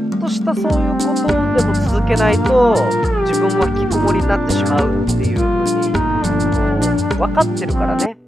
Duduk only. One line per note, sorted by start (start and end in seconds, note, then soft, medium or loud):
0.64 0.72 D4 medium
0.70 1.28 C4 medium
1.29 1.89 D4 loud
1.88 2.76 A#3 medium
2.75 3.07 A#4 loud
3.05 3.94 G4 loud
3.93 4.24 D#4 loud
4.22 4.50 D4 medium
4.51 5.04 D4 medium
5.36 5.96 F4 loud
5.95 6.25 D#4 loud
6.23 7.40 D4 loud
7.71 8.06 C4 medium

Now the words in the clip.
としたそういうことでも続けないと自分は引きこもりになってしまうっていう風にこう分かってるからね。